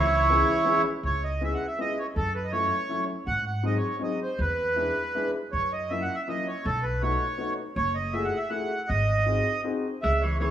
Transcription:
Already playing: C#2 E3 E4 C#5
0.30 G#3 B3 C#4 E4
0.65 G#3 B3 C#4 E4
1.03 C#2 C#5
1.24 D#5
1.41 G#3 B3 C#4 E4 E5
1.54 F#5
1.67 E5
1.79 G#3 B3 C#4 E4 D#5
1.99 C#5
2.16 F#2 A4
2.35 B4
2.44 D#5
2.52 F#3 A3 C#4 E4 C#5
2.89 F#3 A3 C#4 E4
3.27 G#2 F#5
3.46 F#5
3.63 F#3 G#3 C4 D#4 D#5
3.77 C#5
3.99 F#3 G#3 C4 D#4
4.04 D#5
4.22 C5
4.39 E2 B4
4.76 G#3 B3 D4 E4
5.14 G#3 B3 D4 E4
5.52 F#2 C#5
5.73 D#5
5.90 F#3 A#3 C#4 E4 E5
6.02 F#5
6.15 E5
6.27 F#3 A#3 C#4 E4 D#5
6.48 C#5
6.65 B1 A4
6.83 B4
7.02 A3 B3 D#4 F#4 C#5
7.38 A3 B3 D#4 F#4
7.76 F#1 C#5
7.95 D#5
8.13 A3 E4 F#4 G#4 E5
8.25 F#5
8.37 E5
8.50 A3 E4 F#4 G#4 F#5
8.88 G#1 D#5
9.26 C4 D#4 F#4 G#4
9.64 C4 D#4 F#4 G#4
10.02 C#2 G#3 E5
10.21 E3 C#5
10.39 E3 B3 C#4 E4 G#4 C#5

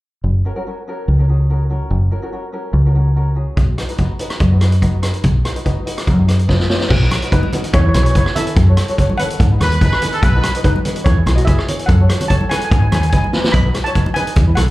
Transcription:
0.24 F#1
0.45 C#4 F#4 A#4
0.56 C#4 F#4 A#4
0.67 C#4 F#4 A#4
0.88 C#4 F#4 A#4
1.08 C#2
1.19 C#4 F#4 A#4
1.29 C#4 F#4 G#4
1.50 C#4 F#4 A#4
1.70 C#4 F#4 A#4
1.91 F#1
2.11 C#4 F#4 A#4
2.22 C#4 F#4 A#4
2.32 C#4 F#4 A#4
2.53 C#4 F#4 A#4
2.73 C#2
2.85 C#4 F#4 A#4
2.95 C#4 F#4 A#4
3.16 C#4 F#4 A#4
3.35 C#4 F#4 G#4
3.57 B1, kick, closed hi-hat
3.77 D#4 F#4 B4, cross-stick, closed hi-hat
3.89 D#4 F#4 B4, closed hi-hat
3.98 D#4 F#4 B4, kick, closed hi-hat
4.19 D#4 F#4 B4, closed hi-hat
4.30 cross-stick, closed hi-hat
4.40 F#2, kick, closed hi-hat
4.51 D#4 F#4 B4
4.61 D#4 F#4 B4, cross-stick, closed hi-hat
4.72 closed hi-hat
4.81 D#4 F#4 B4, kick, closed hi-hat
5.02 D#4 F#4 B4, cross-stick, closed hi-hat
5.14 closed hi-hat
5.23 B1, kick, closed hi-hat
5.44 D#4 F#4 B4, cross-stick, closed hi-hat
5.55 D#4 F#4 B4, closed hi-hat
5.64 D#4 F#4 B4, kick, closed hi-hat
5.85 D#4 F#4 B4, closed hi-hat
5.98 cross-stick, closed hi-hat
6.07 F#2, kick, closed hi-hat
6.17 D#4 F#4 G#4
6.27 D#4 F#4 B4, cross-stick, closed hi-hat
6.39 closed hi-hat
6.48 D#4 F#4 B4, kick, snare
6.60 snare
6.69 D#4 F#4 C#5, snare
6.80 snare
6.90 B1, kick, crash
7.02 D#4 F#4 B4
7.11 cross-stick, closed hi-hat, high conga
7.22 D#4 F#4 B4, closed hi-hat
7.32 D#4 F#4 B4, kick, closed hi-hat
7.43 high conga
7.53 D#4 F#4 B4, closed hi-hat, low conga
7.64 closed hi-hat
7.73 E2 E4 C#5, kick, closed hi-hat, high conga
7.81 C#5
7.85 E4 G#4 B4 C#5
7.94 B1 E4 G#4 B4 C#5, cross-stick, closed hi-hat, high conga
8.03 C#5, closed hi-hat
8.11 C#5
8.15 E4 G#4 B4 C#5, kick, closed hi-hat
8.26 cross-stick
8.36 E4 G#4 A4 B4 E5, closed hi-hat, low conga
8.47 closed hi-hat
8.56 F#2, kick, closed hi-hat
8.68 F#4 A4 C#5
8.77 cross-stick, closed hi-hat, high conga
8.88 F#4 A4 C#5, closed hi-hat
8.98 F#4 A4 C#5, kick, closed hi-hat
9.10 high conga
9.18 F#4 A4 B4 C#5 F#5, closed hi-hat, low conga
9.30 closed hi-hat
9.40 G#2, kick, closed hi-hat, high conga
9.51 D#4 G#4 B4
9.61 D#2 D#4 G#4 B4, cross-stick, closed hi-hat, high conga
9.72 closed hi-hat
9.81 D#4 G#4 B4, kick, closed hi-hat
9.93 cross-stick
10.02 D#4 G#4 B4, closed hi-hat, low conga
10.12 A4, closed hi-hat
10.22 B1 B4, kick, closed hi-hat
10.35 D#4 F#4 B4
10.43 cross-stick, closed hi-hat, high conga
10.55 D#4 F#4 B4, closed hi-hat
10.64 D#4 F#4 B4, kick, closed hi-hat
10.76 high conga
10.85 D#4 F#4 B4, closed hi-hat, low conga
10.96 closed hi-hat
11.04 E2 E4 C#5, kick, closed hi-hat, high conga
11.16 E4 G#4 B4
11.26 B1 E4 G#4 B4, cross-stick, closed hi-hat, high conga
11.36 F#4 D#5, closed hi-hat
11.45 E4 G#4 B4 E5, kick, closed hi-hat
11.59 cross-stick
11.67 E4 G#4 C#5, closed hi-hat, low conga
11.79 closed hi-hat
11.86 F#2 A4 F#5, kick, closed hi-hat
12.00 F#4 A4 C#5
12.09 cross-stick, closed hi-hat, high conga
12.20 F#4 A4 C#5, closed hi-hat, low conga
12.28 F#4 A4 C#5 A5, kick, closed hi-hat
12.41 high conga
12.49 F#4 A4 B4 G#5, cross-stick, closed hi-hat, low conga
12.58 G#5, closed hi-hat
12.65 G#5
12.71 G#2 G#5, kick, closed hi-hat, high conga
12.79 D#4 G#4 B4 G#5
12.87 G#5
12.92 D#2 D#4 G#4 B4 G#5, cross-stick, closed hi-hat, high conga
13.02 G#5, closed hi-hat
13.10 D#4 B4 G#5, kick, closed hi-hat
13.14 G#4 G#5, high conga
13.24 high conga
13.33 D#4 G#4 B4, snare, low conga
13.44 snare, low conga
13.52 B1 D#5 B5, kick, closed hi-hat
13.65 D#4 F#4 B4
13.74 cross-stick, closed hi-hat, high conga
13.84 D#4 F#4 B4 C#5 A5, closed hi-hat
13.94 D#4 F#4 B4, kick, closed hi-hat
14.06 high conga
14.14 D#4 F#4 G#4 B4 G#5, closed hi-hat, low conga
14.27 closed hi-hat
14.36 E2, kick, closed hi-hat, high conga
14.46 E4 G#4 B4
14.55 B1 E4 G#4 A4 B4 F#5, cross-stick, closed hi-hat, high conga

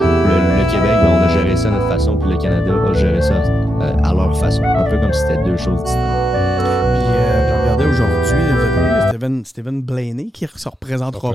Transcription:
Already playing: G4
0.01 E2 E4
0.24 G3 B3 E4 A4
0.38 B4
0.49 B1 D5
0.74 G3 B3 E4 E5
0.98 E2
1.23 G3 B3 E4
1.46 A1 E4
1.71 G3 B3 E4
1.96 D2
2.20 A3 D4 F#4
2.44 A1 D5
2.69 A3 D4 F#4 A4
2.93 D2 B4
3.18 A3 D4 F#4 C5
3.31 D5
3.42 A1
3.67 A3 D4 F#4
3.90 D2
4.15 A3 D4 F#4
4.39 A1 D5
4.63 A3 D4 F#4 F#5
4.74 E5
4.86 D2 D5
5.10 A3 D4 F#4 C5
5.35 A1 D5
5.59 B1 A3 D4 F#4
5.84 B1 F#4
6.08 B3 D4 F#4
6.34 F#2 D5
6.58 B3 D4 F#4 A4
6.82 B1 B4
7.05 B3 D4 F#4
7.29 D2 C5
7.54 B3 D4 F#4
7.78 E2 G4
8.02 B3 E4 G4
8.27 B1 D5
8.51 B3 E4 G4 A4
8.64 B4
8.75 E2 E5
8.99 G2 B3 E4 G4

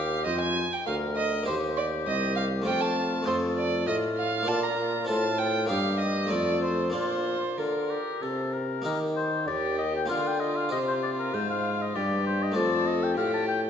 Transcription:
Already playing: D#2 A#3 G4 D#5 F5
0.25 F2 C5 D#5
0.40 G#5
0.73 G5
0.86 D2 A#4 F5
1.16 D#5
1.43 A#3 G4 C5
1.48 D#2
1.77 D5
2.06 C2 D#5
2.36 F5
2.62 A3 F4 C5
2.66 F2 F4 G5
2.81 A5
3.22 A3 F4 A4 D#5
3.27 F2 C5
3.57 D5
3.87 A2 F4 D#5
4.18 F5
4.43 A#3 F4 D5
4.48 A#2 A5
4.63 A#5
5.05 A2 C4 F4 A4 A5
5.09 A2
5.39 G5
5.66 G2 A#3 D#4 G4 A#4 F5
5.71 G2
5.99 D#5
6.26 A3 D#4 F4
6.31 F2 A4 D5
6.63 C5
6.90 A#3 D4 F4
6.94 A#2 F4 C5
7.58 D3 F4 A#4
7.90 G4
8.22 C3 A4
8.53 A#4
8.82 D#3 A#3 D#4 G4 A#4
8.86 D#3
9.17 C5
9.47 D#2 G4 D5
9.79 D#5
9.96 G5
10.06 A#3 F4 A#4 F5
10.10 D3 F4
10.28 G5
10.40 D#5
10.56 F5
10.69 C3 G4 C5 D#5
10.88 C5
11.03 D5
11.19 A#4
11.34 G#2 C5
11.50 F5
11.82 D#5
11.96 G2 G4 D5
12.27 C5
12.43 D#5
12.52 A3 F4 C5
12.56 F2 A4 D5
12.87 D#5
13.03 G5
13.17 A2 G4 F5
13.34 A5
13.48 G5

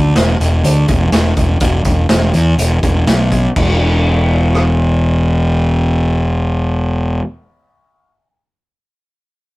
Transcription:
Already playing: D2
0.16 E1, snare, closed hi-hat
0.40 E1, closed hi-hat
0.63 D2, closed hi-hat
0.88 E1, kick, closed hi-hat
1.12 E1, snare, closed hi-hat
1.37 E1, kick, closed hi-hat
1.60 E1, kick, closed hi-hat
1.85 E1, kick, closed hi-hat
2.09 E1, snare, closed hi-hat
2.34 E2, closed hi-hat
2.58 E1, closed hi-hat
2.83 E1, kick, closed hi-hat
3.06 B1, snare, closed hi-hat
3.32 kick, closed hi-hat
3.56 E1, kick, crash
4.55 cross-stick

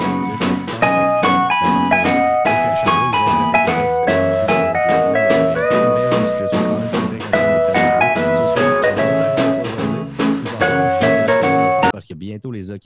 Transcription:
Already playing: F#5 B5
0.00 F#1 B2 C#3 F#3 B3 D#4 B4, brush sweep, kick, snare
0.40 B2 C#3 F#3 B3 D#4 B4, kick, snare, hi-hat pedal
0.67 snare
0.82 B1 B2 C#3 F#3 B3 D#4 B4 D#5 G#5, brush sweep, kick, snare
1.23 B2 C#3 F#3 B3 D#4 B4 F#5 C#6, kick, snare, hi-hat pedal
1.50 G#5 B5
1.63 F#1 B2 C#3 F#3 B3 D#4 B4, brush sweep, kick, snare
1.91 E5 G#5
2.04 B2 C#3 F#3 B3 D#4 B4 D#5 F#5, kick, snare, hi-hat pedal
2.45 E2 E3 B3 E4 G#4 E5 G#5, brush sweep, kick, snare
2.85 E3 B3 E4 G#4 G#5 C#6, kick, snare, hi-hat pedal
3.12 G#5 B5, snare
3.26 D#2 E3 B3 E4 G#4, brush sweep, kick, snare
3.54 E5 G#5
3.67 E2 E3 B3 E4 G#4 B4 F#5, kick, snare, hi-hat pedal
4.07 F#2 C#3 E3 A#3 C#4 F#4 C#5 E5, brush sweep, kick, snare
4.48 C#3 E3 A#3 C#4 F#4 E5 G#5, kick, snare, hi-hat pedal
4.75 D#5 F#5
4.88 G#1 C#3 E3 A#3 C#4 F#4, brush sweep, kick, snare
5.15 C#5 E5
5.29 A#1 C#3 E3 A#3 C#4 F#4, kick, snare, hi-hat pedal
5.55 B4 D#5
5.70 B1 B2 F#3 A3 D#4 F#4, brush sweep, kick, snare
6.11 B2 F#3 A3 D#4 F#4, kick, snare, hi-hat pedal
6.52 F#1 B2 F#3 A3 D#4 F#4, brush sweep, kick, snare
6.92 B2 F#3 A3 D#4 F#4, kick, snare, hi-hat pedal
7.20 snare
7.33 E1 E3 G#3 B3 D#4 G#4 B4 E5, brush sweep, kick, snare
7.74 G#1 E3 G#3 B3 D#4 G#4 D#5 F#5, kick, snare, hi-hat pedal
8.01 E5 G#5
8.15 F#1 E3 G#3 B3 D#4 G#4 B4 E5, brush sweep, kick, snare
8.56 G#1 E3 G#3 B3 D#4 G#4 C#5, kick, snare, hi-hat pedal
8.82 B4 D#5, snare
8.96 A1 C#3 E3 A3 C#4 G#4 C#5 E5, brush sweep, kick, snare
9.37 B1 C#3 E3 A3 C#4 G#4, kick, snare, hi-hat pedal
9.64 snare
9.78 C#2 C#3 E3 A3 C#4 G#4, brush sweep, kick, snare
10.18 G#2 C#3 E3 A3 C#4 G#4, kick, snare, hi-hat pedal
10.45 snare
10.59 F#2 C#3 E3 A#3 C#4 F#4 C#5 F#5, brush sweep, kick, snare
11.00 A#2 C#3 E3 A#3 C#4 F#4 C#5 E5, kick, snare, hi-hat pedal
11.27 A#4 C#5, snare
11.41 G#2 C#3 E3 A#3 C#4 F#4 C#5 F#5, brush sweep, kick, snare
11.82 F#2 C#3 E3 A#3 C#4 F#4 F#5 A#5, kick, snare, hi-hat pedal

